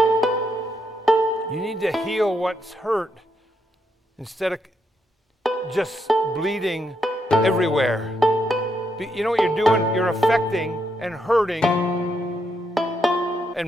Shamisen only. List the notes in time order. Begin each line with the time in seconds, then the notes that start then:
Already playing: A4
0.23 B4
1.08 A4
1.94 E4
5.46 B4
6.10 A4
7.03 B4
7.33 A4
7.91 F4
8.22 A4
8.51 B4
9.39 A4
9.66 A4
10.23 A4
11.64 F4
12.26 E4
12.77 E4
13.04 F4
13.46 E4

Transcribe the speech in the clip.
You need to heal what's hurt instead of just bleeding everywhere. You know what you're doing? You're affecting and hurting and